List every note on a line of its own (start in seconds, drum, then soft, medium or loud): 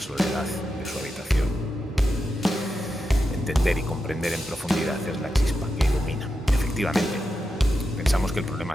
0.18 snare loud
0.18 open hi-hat medium
0.85 open hi-hat medium
1.31 kick loud
1.31 open hi-hat medium
1.98 kick medium
1.98 open hi-hat medium
2.43 snare loud
2.43 open hi-hat medium
3.11 kick medium
3.11 open hi-hat medium
3.56 kick loud
3.56 open hi-hat medium
4.23 open hi-hat medium
4.69 snare loud
4.69 open hi-hat medium
5.36 kick medium
5.36 open hi-hat medium
5.81 kick loud
5.81 open hi-hat medium
6.48 kick medium
6.48 open hi-hat medium
6.94 snare loud
6.94 open hi-hat medium
7.61 kick medium
7.61 open hi-hat medium
8.06 kick loud
8.06 open hi-hat medium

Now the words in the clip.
soledad de su habitación. Entender y comprender en profundidad es la chispa que ilumina. Efectivamente, pensamos que el problema